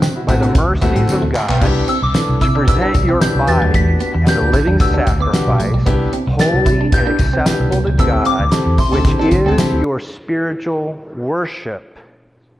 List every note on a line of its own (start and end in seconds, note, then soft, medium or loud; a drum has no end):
0.02 0.13 C4 medium
0.02 snare loud
0.02 tambourine medium
0.16 0.21 E4 medium
0.16 0.21 F#4 medium
0.28 0.48 A2 medium
0.28 0.50 A3 loud
0.28 0.51 C4 medium
0.28 0.51 E4 medium
0.28 0.51 F#4 loud
0.28 muted clean electric guitar stroke soft
0.28 kick medium
0.28 closed hi-hat medium
0.28 tambourine medium
0.42 0.52 D4 medium
0.42 closed hi-hat soft
0.55 muted clean electric guitar stroke soft
0.55 kick loud
0.55 closed hi-hat loud
0.55 tambourine medium
0.69 0.78 D2 medium
0.81 0.92 D2 medium
0.81 1.20 A3 loud
0.81 0.93 B3 medium
0.81 1.20 C4 medium
0.81 1.20 E4 loud
0.81 1.20 F#4 loud
0.81 kick medium
0.81 closed hi-hat medium
0.81 tambourine soft
0.95 1.05 A2 medium
0.95 1.05 C4 medium
0.95 closed hi-hat soft
1.08 1.18 D3 medium
1.08 clap medium
1.08 tambourine loud
1.22 1.31 D2 medium
1.22 1.32 A3 medium
1.35 muted clean electric guitar stroke soft
1.35 clap medium
1.35 tambourine medium
1.49 1.58 B1 medium
1.49 1.59 B3 medium
1.49 clap medium
1.61 1.80 C2 loud
1.61 1.73 B3 medium
1.61 1.83 B3 medium
1.61 1.84 D4 medium
1.61 1.84 E4 medium
1.61 1.84 G4 loud
1.61 kick loud
1.61 crash loud
1.61 tambourine soft
1.88 1.99 C4 medium
1.88 2.03 E6 medium
1.88 closed hi-hat medium
1.88 tambourine soft
2.02 2.11 C2 loud
2.02 2.43 D6 medium
2.02 muted clean electric guitar stroke soft
2.14 2.36 B3 medium
2.14 2.36 D4 medium
2.14 2.37 E4 medium
2.14 2.37 A4 medium
2.14 muted clean electric guitar stroke soft
2.14 snare loud
2.14 closed hi-hat medium
2.14 tambourine medium
2.29 2.38 C2 loud
2.41 2.70 C3 loud
2.41 2.52 E4 medium
2.41 2.68 E6 medium
2.41 kick medium
2.41 closed hi-hat medium
2.41 tambourine medium
2.56 2.65 D4 medium
2.67 2.89 B3 medium
2.67 2.89 D4 medium
2.67 2.89 E4 medium
2.67 2.90 G4 medium
2.67 3.23 E6 medium
2.67 kick loud
2.67 closed hi-hat loud
2.67 tambourine medium
2.82 2.92 D4 medium
2.94 3.14 C2 medium
2.94 muted clean electric guitar stroke soft
2.94 kick loud
2.94 closed hi-hat medium
2.94 tambourine medium
3.09 3.18 C4 medium
3.20 3.42 B3 medium
3.20 3.42 D4 medium
3.20 3.43 E4 medium
3.20 3.43 G4 medium
3.20 3.49 G6 loud
3.20 muted clean electric guitar stroke soft
3.20 snare loud
3.20 closed hi-hat loud
3.20 tambourine loud
3.35 3.44 C2 medium
3.47 3.57 E2 loud
3.47 4.12 B3 medium
3.47 3.59 B3 medium
3.47 4.12 D4 medium
3.47 4.12 F#4 medium
3.47 4.12 G4 medium
3.47 3.75 A6 medium
3.47 closed hi-hat medium
3.47 tambourine soft
3.61 3.70 D#2 medium
3.61 3.71 G3 medium
3.74 3.93 E2 loud
3.74 3.85 A3 medium
3.74 4.29 B6 loud
3.74 kick loud
3.74 closed hi-hat medium
4.00 4.12 B3 medium
4.00 closed hi-hat medium
4.00 tambourine soft
4.15 4.24 E2 loud
4.15 muted clean electric guitar stroke soft
4.27 4.49 B3 medium
4.27 4.49 D4 medium
4.27 4.49 F#4 medium
4.27 4.49 G4 medium
4.27 4.82 G6 loud
4.27 muted clean electric guitar stroke soft
4.27 snare loud
4.27 closed hi-hat medium
4.27 tambourine medium
4.41 4.50 D2 medium
4.53 4.64 E4 medium
4.53 kick medium
4.53 closed hi-hat medium
4.53 tambourine medium
4.67 4.77 E2 medium
4.67 4.77 D4 medium
4.80 4.99 D2 medium
4.80 5.02 B3 medium
4.80 5.02 D4 medium
4.80 5.02 F#4 medium
4.80 5.02 G4 medium
4.80 5.22 E6 medium
4.80 kick loud
4.80 closed hi-hat loud
4.80 tambourine medium
4.94 5.04 D4 medium
5.06 5.26 D2 medium
5.06 muted clean electric guitar stroke soft
5.06 kick medium
5.06 closed hi-hat medium
5.06 tambourine medium
5.20 5.30 B3 medium
5.20 5.58 D6 medium
5.33 5.55 B3 medium
5.33 5.55 D4 medium
5.33 5.55 F#4 medium
5.33 5.55 G4 medium
5.33 muted clean electric guitar stroke soft
5.33 snare loud
5.33 closed hi-hat medium
5.33 tambourine loud
5.47 5.56 B1 medium
5.60 5.70 A#1 loud
5.60 5.71 A3 medium
5.60 closed hi-hat medium
5.60 tambourine medium
5.74 5.83 B1 medium
5.74 5.84 G3 medium
5.86 6.05 C2 loud
5.86 6.08 B3 medium
5.86 5.98 B3 medium
5.86 6.08 D4 medium
5.86 6.08 E4 medium
5.86 6.08 G4 loud
5.86 kick loud
5.86 closed hi-hat medium
6.13 6.24 C4 medium
6.13 closed hi-hat medium
6.27 6.36 C2 loud
6.27 muted clean electric guitar stroke soft
6.39 6.61 B3 medium
6.39 6.61 D4 medium
6.39 6.61 E4 medium
6.39 6.61 G4 medium
6.39 6.95 A6 loud
6.39 muted clean electric guitar stroke soft
6.39 snare loud
6.39 closed hi-hat medium
6.39 tambourine medium
6.53 6.62 C2 loud
6.66 6.95 C3 loud
6.66 6.77 E4 medium
6.66 kick medium
6.66 closed hi-hat medium
6.66 tambourine medium
6.81 6.90 D4 medium
6.92 7.14 B3 medium
6.92 7.14 D4 medium
6.92 7.14 E4 medium
6.92 7.15 G4 medium
6.92 7.95 G6 loud
6.92 kick loud
6.92 closed hi-hat loud
6.92 tambourine soft
7.07 7.17 D4 medium
7.19 7.38 C2 loud
7.19 muted clean electric guitar stroke soft
7.19 kick medium
7.19 closed hi-hat medium
7.19 tambourine medium
7.33 7.43 C4 medium
7.46 7.67 B3 medium
7.46 7.67 D4 medium
7.46 7.68 E4 medium
7.46 7.68 G4 medium
7.46 muted clean electric guitar stroke soft
7.46 snare loud
7.46 closed hi-hat loud
7.46 tambourine loud
7.60 7.69 C2 medium
7.72 7.82 C2 medium
7.72 7.83 B3 medium
7.72 closed hi-hat medium
7.72 tambourine medium
7.87 7.95 C#2 medium
7.87 7.97 G3 medium
7.98 8.18 D2 loud
7.98 8.10 B3 medium
7.98 8.20 C4 medium
7.98 8.20 E4 medium
7.98 8.21 G4 medium
7.98 8.21 A4 medium
7.98 8.27 E6 loud
7.98 kick loud
7.98 closed hi-hat medium
8.25 8.37 C4 medium
8.25 8.80 D6 loud
8.25 closed hi-hat medium
8.39 8.48 D2 loud
8.39 muted clean electric guitar stroke soft
8.51 8.73 C4 medium
8.51 8.73 E4 medium
8.51 8.74 G4 medium
8.51 8.74 A4 medium
8.51 muted clean electric guitar stroke soft
8.51 snare loud
8.51 closed hi-hat medium
8.51 tambourine medium
8.66 8.75 E2 loud
8.78 8.89 E4 medium
8.78 9.81 C6 medium
8.78 kick medium
8.78 open hi-hat medium
8.78 tambourine medium
8.92 9.01 D2 medium
8.92 9.03 D3 medium
8.92 9.03 C4 medium
8.92 9.02 D4 medium
8.92 9.03 A4 medium
9.04 9.15 D3 loud
9.04 9.26 C4 medium
9.04 9.27 E4 medium
9.04 9.27 G4 medium
9.04 9.27 A4 medium
9.04 kick loud
9.04 closed hi-hat loud
9.04 tambourine medium
9.19 9.30 D3 medium
9.19 9.30 C4 medium
9.19 9.29 D4 medium
9.19 9.30 A4 medium
9.31 9.42 D3 loud
9.31 muted clean electric guitar stroke soft
9.31 kick loud
9.31 closed hi-hat medium
9.31 tambourine medium
9.46 9.55 D2 medium
9.46 9.56 D3 medium
9.46 9.56 C4 medium
9.46 9.56 A4 loud
9.58 9.68 D3 loud
9.58 9.80 C4 medium
9.58 9.80 E4 medium
9.58 9.80 G4 medium
9.58 9.80 A4 medium
9.58 muted clean electric guitar stroke soft
9.58 snare loud
9.58 closed hi-hat loud
9.58 tambourine medium
9.72 9.81 D2 medium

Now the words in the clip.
by the mercies of God to present your bodies as a living sacrifice, holy and acceptable to God, which is your spiritual worship.